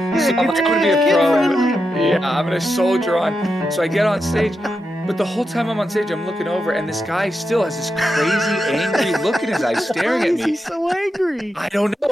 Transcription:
Already playing: F#3
0.13 A#3
0.48 E4
0.83 D4
1.21 C#4
1.57 B3
1.75 F#3
1.94 D3
2.11 F#3
2.29 E3
2.65 B3
3.01 A3
3.23 G#3
3.42 F#3
3.61 D3
3.81 E3
4.20 E2
4.41 F#3
4.60 G#3
4.82 E3
5.04 F#3
5.46 E3
5.91 G#3
6.90 A2
7.12 E3 A3

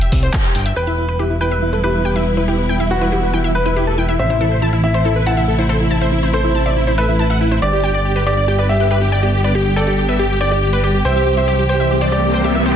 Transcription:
0.01 E5, closed hi-hat
0.12 C2, kick, open hi-hat
0.23 C5, closed hi-hat
0.34 G4, kick, clap, closed hi-hat
0.44 closed hi-hat
0.55 G1 G5, open hi-hat
0.66 E5, closed hi-hat
0.76 E1 E3 G3 B3 E4 B4 G5, crash
0.87 E4 E5
0.98 E4
1.09 B4
1.19 E4 G4
1.30 E4
1.41 E4 B4 G5
1.51 B4 E5
1.62 E4
1.73 A4 B4
1.84 E4 G4 B4
1.94 E4
2.05 G4 G5
2.16 E4 E5
2.26 B4
2.37 E4 B4
2.48 E4 G4
2.58 B4
2.69 E4 G5
2.80 E4 E5
2.91 F#4 B4
3.01 E4 B4
3.12 E4 G4
3.23 B4
3.34 E4 G5
3.44 E4 E5
3.55 B4
3.66 E4 B4
3.76 E4 G4
3.87 A4
3.98 E4 G5
4.09 E4 E5
4.19 A1 C3 A3 E4 C5 E5
4.30 E4 C5
4.41 E4 A4
4.51 C5
4.62 E4 A5
4.73 E4 E5
4.84 E4 E5
4.94 C5
5.05 E4 A4
5.16 B4
5.26 E4 F#5 A5
5.37 E4 E5
5.48 A4
5.58 E4 C5
5.69 A4 C5
5.80 E4
5.91 E4 A5
6.01 C5 E5
6.12 E4
6.23 E4 C5
6.33 A4 C5
6.44 E4
6.55 E4 A5
6.66 D5 E5
6.76 E4
6.87 E4 C5
6.98 A4 B4 E5
7.09 E4
7.19 E4 A5
7.30 E5 F#5
7.41 E4
7.51 E4 C5
7.62 G1 D3 G3 B3 G4 D5
7.73 G4
7.84 G4 G5
7.94 D5
8.05 G4
8.16 G4 B4
8.26 G4 D5
8.37 D5
8.48 G4 G5
8.59 B4 D5
8.69 G4 E5
8.80 G4 B4
8.91 G4 B4
9.01 G4
9.12 D5 G5
9.23 G4 D5
9.33 G4
9.44 B4 D5
9.55 G4
9.66 G4
9.76 A4 D5 G5
9.87 G4 D5
9.98 G4
10.09 B4 E5
10.19 G4
10.30 G4
10.41 D5 G5
10.51 G4 D5
10.62 G4
10.73 B4
10.83 G4
10.94 G4
11.05 C2 E3 C4 C5 E5 G5, riser
11.16 G4 E5
11.26 G4
11.37 C5 E5
11.48 G4
11.59 G4
11.69 G4 C5 G5
11.80 E5
11.91 G4
12.01 C5 D5
12.12 G4 D5
12.23 G4
12.34 C5 G5
12.44 G4 E5
12.55 E5
12.66 G4 C5

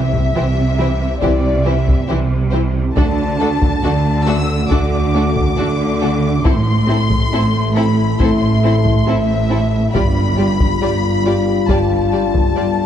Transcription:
Already playing: C2 C3 E5
0.14 taiko
0.35 C2 C3 E3 E4 G4 C5
0.78 E3 E4 G4 C5
1.21 C2 C3 E3 G3 E4 G4 C5 D5, taiko
1.65 E3 E4 G4 C5 E5
1.88 taiko
2.08 C2 C3 E3 E4 G4 C5
2.51 E3 E4 G4 C5
2.96 D2 D3 A3 D4 F#4 A4 A5, taiko
3.40 A3 D4 F#4 A4
3.62 taiko
3.83 D2 D3 A3 D4 F#4 A4
4.26 A3 D4 F#4 A4 E6
4.70 D2 D3 A3 D4 F#4 A4 D6, taiko
5.15 A3 D4 F#4 A4
5.36 taiko
5.57 D2 D3 A3 D4 F#4 A4
6.01 A3 D4 F#4 A4
6.44 A1 A2 A3 C4 E4 A4 C6, taiko
6.87 C4 E4 A4
7.11 taiko
7.32 A1 A2 C4 E4 A4
7.75 C4 E4 A4 B5
8.18 A1 A2 C4 E4 A4 C6, taiko
8.63 C4 E4 A4
8.85 taiko
9.06 A1 A2 C4 E4 A4 E5
9.50 C4 E4 A4
9.93 G1 G2 G3 F4 G4 D5 B5, taiko
10.37 G3 F4 G4 D5
10.60 taiko
10.81 G1 G2 G3 F4 G4 D5
11.25 G3 F4 G4 D5
11.68 G1 G2 G3 F4 G4 D5 A5, taiko
12.12 G3 F4 G4 D5
12.34 taiko
12.56 G1 G2 G3 F4 G4 D5

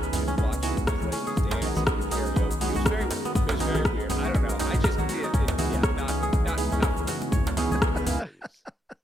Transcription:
Already playing: C#2 C#3 E3 G#3 B3 C#4 D#4 E4 F#4 G#4 C#5
0.03 B4, shaker
0.13 C#2 B3 D#4 E4 G#4, open hi-hat, muted conga, djembe tone, shaker
0.28 C#4, high conga, shaker
0.38 C#2 B3 C#4 D#4 E4 G#4, kick, shaker
0.53 muted conga, shaker
0.63 B3 D#4 E4 F#4 G#4, open hi-hat, shaker
0.77 C#2, kick, shaker
0.87 C#5, kick, cross-stick, muted conga, djembe tone, shaker
1.02 C#2, high conga, low conga, shaker
1.12 C#4, open hi-hat, shaker
1.27 G#4, muted conga, shaker
1.37 B1 D#3 B3 F#4, kick, mid tom, high conga, shaker
1.51 A#4, djembe slap, shaker
1.62 C#4 D#4 F#4 G#4, open hi-hat, muted conga, low conga, shaker
1.75 B1 B3, high conga, low conga, shaker
1.87 B3, kick, cross-stick, shaker
2.01 shaker
2.11 B1 C#4 D#4 F#4 G#4, open hi-hat, muted conga, shaker
2.26 high conga, shaker
2.36 B1 C#4 D#4 F#4 G#4 B4, kick, low conga, shaker
2.51 muted conga, shaker
2.61 B3 C#4 D#4 F#4 G#4, open hi-hat, high conga, shaker
2.75 B1 F#4, high conga, djembe tone, shaker
2.85 kick, cross-stick, muted conga, djembe tone, shaker
3.00 B1 A#4, high conga, shaker
3.11 open hi-hat, djembe slap, shaker
3.25 B3, muted conga, shaker
3.35 B1 B3, kick, mid tom, high conga, shaker
3.49 djembe slap, shaker
3.59 C#4 D#4 F#4 G#4, open hi-hat, muted conga, low conga, shaker
3.75 B1, cross-stick, high conga, low conga, shaker
3.85 B4, kick, cross-stick, shaker
4.00 shaker
4.09 B1 B3 C#4 D#4 F#4 G#4, open hi-hat, muted conga, djembe tone, shaker
4.24 F#4, high conga, shaker
4.35 B1 C#4 D#4 F#4 G#4, kick, shaker
4.49 A#4, muted conga, shaker
4.59 C#4 D#4 F#4 G#4, open hi-hat, djembe slap, shaker
4.74 B1 B3, kick, mid tom, shaker
4.84 A#4, kick, cross-stick, muted conga, djembe tone, shaker
4.98 B1 F#3, high conga, low conga, shaker
5.09 F#4, open hi-hat, shaker
5.23 D#4, muted conga, shaker
5.34 C#2 C#3 E3 C#4, kick, mid tom, high conga, shaker
5.48 djembe slap, shaker
5.58 B3 D#4 E4 F#4 G#4, open hi-hat, muted conga, low conga, shaker
5.73 C#2, high conga, low conga, shaker
5.83 C#5, kick, cross-stick, shaker
5.98 shaker
6.08 C#2 B3 C#4 D#4 E4 G#4, open hi-hat, muted conga, shaker
6.23 G#4, high conga, shaker
6.33 C#2 B3 D#4 E4 G#4, kick, low conga, shaker
6.47 B4, muted conga, shaker
6.58 B3 D#4 E4 G#4, open hi-hat, high conga, shaker
6.72 C#2 C#4, djembe tone, high conga, shaker
6.82 C#4, kick, cross-stick, muted conga, djembe tone, shaker
6.96 C#2, high conga, shaker
7.07 F#4, open hi-hat, djembe slap, shaker
7.22 muted conga, shaker
7.32 C#2 C#5, kick, mid tom, high conga, shaker
7.47 djembe slap, shaker
7.57 B3 C#4 D#4 E4 G#4, open hi-hat, muted conga, low conga, shaker
7.71 C#2 G#4, high conga, low conga, shaker
7.82 kick, cross-stick, shaker
7.96 B4, shaker
8.06 C#2 B3 D#4 E4 G#4, open hi-hat, muted conga, djembe tone, shaker

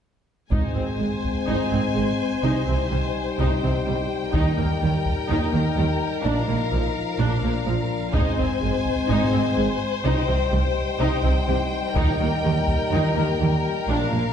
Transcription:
0.50 G#1 G#2 G#3 C4 D#4 C5 G#5, taiko
0.75 G#1 G#2 C4
0.99 G#1 G#2 G#3
1.24 taiko
1.48 G#1 G#2 D#4
1.72 G#1 G#2 C4
1.94 G#1 G#2 G#3
2.43 C2 C3 G3 D#4
2.67 C2 C3 C4
2.90 C2 C3 G3
3.39 C2 C3 D#4 G5
3.62 C2 C3 C4
3.87 C2 C3 G3
4.33 D#2 D#3 D#4 A#4, taiko
4.58 D#2 D#3 A#3
4.82 D#2 D#3 G3
5.05 taiko
5.29 D#2 D#3 D#4
5.52 D#2 D#3 A#3
5.76 D#2 D#3 G3
6.23 A#1 A#2 F3 D4 F5
6.48 A#1 A#2 A#3
6.72 A#1 A#2 F3
7.19 A#1 A#2 D4
7.43 A#1 A#2 A#3
7.66 A#1 A#2 F3
8.13 G#1 G#2 G#3 C4 D#4 C5 G#5, taiko
8.38 G#1 G#2 C4
8.60 G#1 G#2 G#3
8.85 taiko
9.08 G#1 G#2 D#4
9.33 G#1 G#2 C4
9.57 G#1 G#2 G#3
10.04 C2 C3 G3 D#4 G5
10.27 C2 C3 C4
10.51 C2 C3 G3
10.99 C2 C3 D#4
11.23 C2 C3 C4
11.47 C2 C3 G3
11.95 D#2 D#3 D#4 A#4, taiko
12.19 D#2 D#3 A#3
12.44 D#2 D#3 G3
12.68 taiko
12.91 D#2 D#3 D#4
13.15 D#2 D#3 A#3
13.39 D#2 D#3 G3
13.88 A#1 A#2 F3 D4 F5
14.11 A#1 A#2 A#3

